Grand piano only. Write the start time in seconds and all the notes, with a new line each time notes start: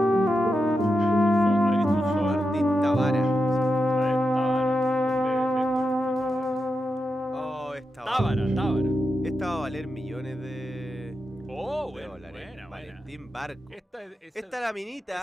Already playing: A#2 A#3 D4
0.12 G3
0.45 A#3
0.79 G#2
1.11 G#3
1.46 C4
1.83 G2
2.20 G3
2.58 B3 D4
2.93 C3 G3 C4 D#4
8.18 C2
8.29 G2
8.40 G3
8.51 C4
8.63 D#4
8.74 G4